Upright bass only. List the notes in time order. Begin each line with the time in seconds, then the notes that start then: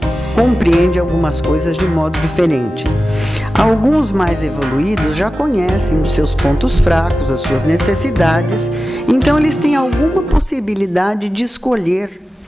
0.02 C2
1.08 C2
1.79 D#2
2.86 G#1
5.69 F1
6.75 F1
7.45 G#1
8.16 A#1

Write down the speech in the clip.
compreende algumas coisas de modo diferente. Alguns mais evoluídos já conhecem os seus pontos fracos, as suas necessidades, então eles têm alguma possibilidade de escolher